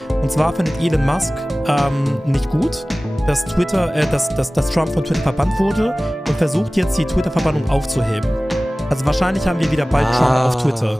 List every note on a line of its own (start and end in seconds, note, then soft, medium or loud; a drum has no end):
0.00 2.30 A3 medium
0.00 4.54 E4 medium
0.10 0.23 A1 loud
0.10 2.32 C3 medium
0.10 2.30 C4 medium
0.10 2.30 E4 medium
0.10 2.30 A4 medium
0.10 2.30 C5 medium
0.10 kick loud
0.10 closed hi-hat medium
0.38 0.51 A1 loud
0.38 closed hi-hat medium
0.66 0.79 A1 loud
0.66 snare loud
0.66 closed hi-hat medium
0.94 1.07 A2 loud
0.94 1.23 G5 loud
0.94 kick loud
0.94 closed hi-hat medium
1.22 1.35 A1 loud
1.22 1.51 E5 loud
1.22 closed hi-hat medium
1.50 1.63 A1 loud
1.50 1.77 C5 loud
1.50 closed hi-hat medium
1.78 1.91 A1 loud
1.78 2.17 C5 medium
1.78 snare loud
1.78 clap medium
1.78 closed hi-hat medium
2.06 2.19 A2 loud
2.06 closed hi-hat medium
2.34 2.47 A1 loud
2.34 4.56 B2 medium
2.34 4.56 G#3 medium
2.34 3.99 B3 medium
2.34 3.99 E4 medium
2.34 3.99 G#4 medium
2.34 3.99 B4 medium
2.34 kick loud
2.34 closed hi-hat medium
2.62 2.75 A1 loud
2.62 closed hi-hat medium
2.90 3.03 A1 loud
2.90 snare loud
2.90 closed hi-hat medium
3.04 3.17 A2 loud
3.18 3.31 A1 loud
3.18 3.44 G#5 loud
3.18 kick loud
3.18 closed hi-hat medium
3.46 3.59 A1 loud
3.46 3.98 E5 loud
3.46 closed hi-hat medium
3.74 3.87 A1 loud
3.74 closed hi-hat medium
4.02 4.15 A1 loud
4.02 4.58 B3 medium
4.02 4.58 E4 soft
4.02 4.58 G#4 soft
4.02 4.57 D5 medium
4.02 4.42 E5 medium
4.02 snare loud
4.02 clap medium
4.02 closed hi-hat medium
4.30 4.43 A1 loud
4.30 closed hi-hat medium
4.58 4.71 A1 loud
4.58 6.81 D3 medium
4.58 10.43 A3 medium
4.58 6.79 D4 medium
4.58 6.79 F4 medium
4.58 6.81 F4 medium
4.58 6.79 A4 medium
4.58 4.74 C5 loud
4.58 6.79 D5 medium
4.58 kick loud
4.58 closed hi-hat loud
4.86 4.99 A1 loud
4.86 5.02 D5 medium
4.86 closed hi-hat medium
5.14 5.27 A1 loud
5.14 5.22 E5 medium
5.14 snare loud
5.14 closed hi-hat medium
5.42 5.55 A2 loud
5.42 5.72 A5 loud
5.42 kick loud
5.42 closed hi-hat medium
5.56 5.64 C5 medium
5.70 5.83 A1 loud
5.70 5.86 D5 medium
5.70 5.98 F5 loud
5.70 closed hi-hat medium
5.98 6.11 A1 loud
5.98 6.25 D5 loud
5.98 6.06 E5 medium
5.98 closed hi-hat medium
6.26 6.39 A1 loud
6.26 6.66 D5 medium
6.26 snare loud
6.26 clap medium
6.26 closed hi-hat medium
6.54 6.67 A2 loud
6.54 closed hi-hat medium
6.83 6.95 A1 loud
6.83 10.43 C3 medium
6.83 9.03 C4 medium
6.83 10.43 E4 medium
6.83 9.03 E4 medium
6.83 9.03 G4 medium
6.83 9.03 C5 medium
6.83 6.99 D5 loud
6.83 kick loud
6.83 closed hi-hat medium
7.11 7.23 A1 loud
7.11 7.27 E5 medium
7.11 closed hi-hat medium
7.39 7.51 A1 loud
7.39 7.47 G5 medium
7.39 snare loud
7.39 closed hi-hat medium
7.53 7.66 A2 loud
7.67 7.79 A1 loud
7.67 7.80 G5 loud
7.67 kick loud
7.67 closed hi-hat medium
7.81 7.97 E5 medium
7.95 8.08 A1 loud
7.95 8.25 E5 loud
7.95 closed hi-hat medium
8.23 8.36 A1 loud
8.23 8.51 C5 medium
8.23 8.31 D5 medium
8.23 kick loud
8.23 closed hi-hat medium
8.51 8.64 A1 loud
8.51 8.59 C5 medium
8.51 8.90 C5 medium
8.51 snare loud
8.51 clap medium
8.51 closed hi-hat medium
8.79 8.92 A1 loud
8.79 8.87 D5 medium
8.79 closed hi-hat medium
9.07 9.20 A1 loud
9.07 10.43 C4 medium
9.07 10.43 E4 medium
9.07 10.43 A4 medium
9.07 10.43 C5 medium
9.07 9.23 C5 loud
9.07 kick loud
9.07 closed hi-hat medium
9.35 9.48 A1 loud
9.35 9.51 D5 medium
9.35 closed hi-hat medium
9.63 9.76 A1 loud
9.63 9.71 E5 medium
9.63 snare loud
9.63 closed hi-hat medium
9.91 10.04 A2 loud
9.91 10.21 A5 loud
9.91 kick loud
9.91 closed hi-hat medium
10.05 10.13 C5 medium
10.19 10.32 A1 loud
10.19 10.35 D5 medium
10.19 10.43 E5 loud
10.19 closed hi-hat medium